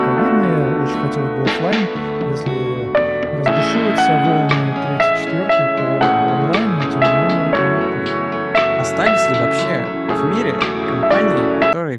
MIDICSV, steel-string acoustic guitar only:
0, 0, Header, 1, 2, 480
1, 0, Start_track
1, 0, Key_signature, 3, "minor"
1, 0, Tempo, 1016949
1, 1645, Time_signature, 4, 2, 24, 8
1, 5537, End_track
2, 0, Start_track
2, 0, Title_t, "Steel-string acoustic guitar"
2, 0, Program_c, 0, 25
2, 0, Note_on_c, 0, 57, 51
2, 0, Note_on_c, 0, 59, 54
2, 0, Note_on_c, 0, 66, 58
2, 199, Note_off_c, 0, 59, 0
2, 204, Note_on_c, 0, 59, 48
2, 441, Note_off_c, 0, 57, 0
2, 442, Note_on_c, 0, 57, 55
2, 678, Note_off_c, 0, 59, 0
2, 684, Note_on_c, 0, 59, 53
2, 921, Note_off_c, 0, 57, 0
2, 923, Note_on_c, 0, 57, 44
2, 1160, Note_off_c, 0, 66, 0
2, 1165, Note_on_c, 0, 66, 54
2, 1400, Note_off_c, 0, 57, 0
2, 1402, Note_on_c, 0, 57, 47
2, 1644, Note_on_c, 0, 45, 63
2, 1692, Note_off_c, 0, 59, 0
2, 1693, Note_off_c, 0, 66, 0
2, 1764, Note_off_c, 0, 57, 0
2, 1766, Note_on_c, 0, 56, 48
2, 1885, Note_on_c, 0, 61, 51
2, 1998, Note_off_c, 0, 56, 0
2, 2003, Note_on_c, 0, 56, 52
2, 2123, Note_on_c, 0, 68, 51
2, 2244, Note_off_c, 0, 61, 0
2, 2246, Note_on_c, 0, 61, 51
2, 2356, Note_off_c, 0, 56, 0
2, 2361, Note_on_c, 0, 56, 54
2, 2484, Note_off_c, 0, 61, 0
2, 2486, Note_on_c, 0, 61, 52
2, 2605, Note_off_c, 0, 45, 0
2, 2719, Note_off_c, 0, 56, 0
2, 2724, Note_on_c, 0, 56, 55
2, 2843, Note_off_c, 0, 61, 0
2, 2845, Note_on_c, 0, 61, 46
2, 2959, Note_off_c, 0, 56, 0
2, 2965, Note_on_c, 0, 56, 49
2, 3077, Note_off_c, 0, 68, 0
2, 3082, Note_on_c, 0, 68, 56
2, 3206, Note_off_c, 0, 61, 0
2, 3208, Note_on_c, 0, 61, 47
2, 3320, Note_off_c, 0, 56, 0
2, 3325, Note_on_c, 0, 56, 55
2, 3442, Note_off_c, 0, 61, 0
2, 3444, Note_on_c, 0, 61, 47
2, 3569, Note_on_c, 0, 42, 74
2, 3612, Note_off_c, 0, 68, 0
2, 3613, Note_off_c, 0, 56, 0
2, 3687, Note_on_c, 0, 57, 52
2, 3805, Note_off_c, 0, 61, 0
2, 3807, Note_on_c, 0, 61, 51
2, 3926, Note_off_c, 0, 57, 0
2, 3928, Note_on_c, 0, 57, 59
2, 4048, Note_on_c, 0, 66, 57
2, 4167, Note_off_c, 0, 61, 0
2, 4169, Note_on_c, 0, 61, 49
2, 4287, Note_off_c, 0, 57, 0
2, 4289, Note_on_c, 0, 57, 56
2, 4405, Note_off_c, 0, 61, 0
2, 4407, Note_on_c, 0, 61, 53
2, 4520, Note_off_c, 0, 42, 0
2, 4526, Note_on_c, 0, 42, 72
2, 4648, Note_off_c, 0, 57, 0
2, 4650, Note_on_c, 0, 57, 51
2, 4767, Note_off_c, 0, 61, 0
2, 4769, Note_on_c, 0, 61, 45
2, 4886, Note_off_c, 0, 57, 0
2, 4888, Note_on_c, 0, 57, 56
2, 5004, Note_off_c, 0, 66, 0
2, 5009, Note_on_c, 0, 66, 59
2, 5126, Note_off_c, 0, 61, 0
2, 5128, Note_on_c, 0, 61, 52
2, 5244, Note_off_c, 0, 57, 0
2, 5246, Note_on_c, 0, 57, 52
2, 5364, Note_off_c, 0, 61, 0
2, 5366, Note_on_c, 0, 61, 52
2, 5486, Note_off_c, 0, 42, 0
2, 5488, Note_on_c, 0, 45, 74
2, 5535, Note_off_c, 0, 66, 0
2, 5537, Note_off_c, 0, 45, 0
2, 5537, Note_off_c, 0, 57, 0
2, 5537, Note_off_c, 0, 61, 0
2, 5537, End_track
0, 0, End_of_file